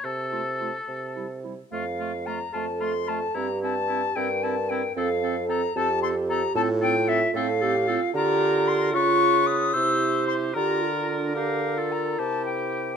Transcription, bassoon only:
\new Staff \with { instrumentName = "Bassoon" } { \clef bass \time 6/8 \key f \major \tempo 4. = 74 c4. c4. | f,4. f,4. | g,4. g,4. | f,4. f,4. |
a,4. a,4. | d4. des4. | c4. d4.~ | d4. c4. | }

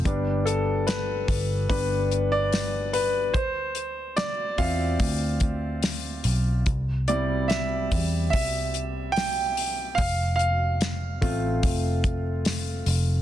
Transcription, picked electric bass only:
\new Staff \with { instrumentName = "Picked electric bass" } { \clef bass \time 4/4 \key c \major \tempo 4 = 73 g,,4. g,,8 g,,2 | d,4. e,8 d,4. b,,8 | c,4. e,8 c,2 | f,,4. a,,8 f,,4. f,,8 | }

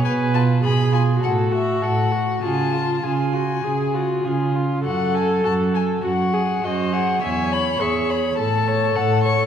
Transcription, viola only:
\new Staff \with { instrumentName = "Viola" } { \time 4/4 \key cis \phrygian \tempo 4 = 101 ces''4 aes'4 fis'2 | eis'4 eis'8 fis'8 gis'8 fis'8 eis'4 | \key cis \minor a'2 fis'8 gis'8 bis'4 | cis''4 gis'4 a'2 | }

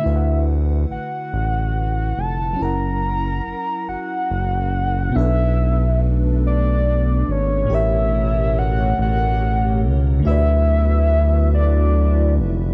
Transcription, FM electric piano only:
\new Staff \with { instrumentName = "FM electric piano" } { \time 6/8 \key b \minor \tempo 4. = 47 <d a e' b' eis'' fis''>2. | <fis cis' e' ais' fis''>2. | <b, b d' a' b'>2. | <a, a g' bes' cis''>2. |
<d a fis' b' d'' e''>2. | }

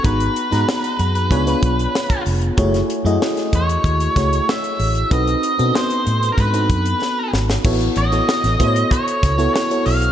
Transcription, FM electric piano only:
\new Staff \with { instrumentName = "FM electric piano" } { \time 4/4 \key a \lydian \tempo 4 = 95 <b dis' fis' gis' ais''>8. <b dis' fis' gis' ais''>4~ <b dis' fis' gis' ais''>16 <b d' eis' gis' cis''>16 <b d' eis' gis' cis''>4.~ <b d' eis' gis' cis''>16 | <a e' fis' gis' cis''>8. <a e' fis' gis' dis''>4.~ <a e' fis' gis' dis''>16 <a e' fis' gis' cis''>4. | <c' dis' fis' a' b'>8. <b c' d' dis' fis' a'>4. <c' dis' fis' a' b'>4.~ <c' dis' fis' a' b'>16 | <b e' fis' a' cis''>8. <b e' fis' a' cis''>8. <b e' fis' a' c'' cis''>4~ <b e' fis' a' c'' cis''>16 <b e' fis' a' cis''>8 <b e' fis' a' cis''>8. | }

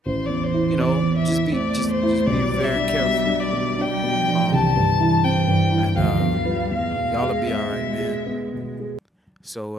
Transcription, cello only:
\new Staff \with { instrumentName = "Cello" } { \clef bass \time 3/4 \key a \minor \tempo 4 = 81 e2 a4 | g2 g8 f8 | e8 e4. f8 g8 | gis2~ gis8. r16 | }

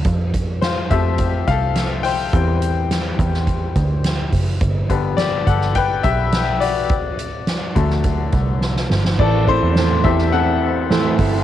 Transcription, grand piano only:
<<
  \new Staff \with { instrumentName = "Grand piano" } { \time 4/4 \key a \dorian \tempo 4 = 105 r4 <f' c''>8 <g' e''>4 <a' f''>4 <c'' g''>8~ | <c'' g''>8 r2. r8 | r4 <g' d''>8 <a' fis''>8 <b' g''>8 <g' e''>4 <fis' d''>8~ | <fis' d''>4. r2 r8 |
<a' d''>8 <e' c''>4 <g' e''>8 <a' fis''>2 | }
  \new Staff \with { instrumentName = "Grand piano" } { \clef bass \time 4/4 \key a \dorian r4. <f a c'>8 r2 | <e g c'>1 | r8 <d g b>4. r2 | r4. <d fis a>8 r2 |
r4. <e a c'>4. r4 | }
>>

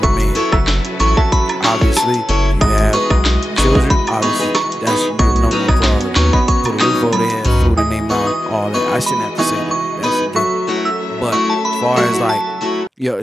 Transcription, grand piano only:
\new Staff \with { instrumentName = "Grand piano" } { \time 4/4 \key e \major \tempo 4 = 93 <fis fis' a' e''>8 r16 <fis fis' a' e''>8. r16 <fis fis' a' e''>4.~ <fis fis' a' e''>16 r8 | <gis e' fis' dis''>8 r16 <gis e' fis' dis''>8. r16 <gis e' fis' dis''>4.~ <gis e' fis' dis''>16 r8 | <b fis' cis'' dis''>8 r16 <b fis' cis'' dis''>8. r16 <b fis' cis'' dis''>4.~ <b fis' cis'' dis''>16 r8 | <e e' gis' dis''>4.~ <e e' gis' dis''>16 r8. <e e' gis' dis''>4~ <e e' gis' dis''>16 r16 |
<fis fis' a' e''>4.~ <fis fis' a' e''>16 r8. <fis fis' a' e''>4~ <fis fis' a' e''>16 r16 | }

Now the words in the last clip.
a man. Obviously, if you have children, obviously that's your number one priority put a roof over their head, food in their mouth, all that. I shouldn't have to say that. That's a given. But as far as like your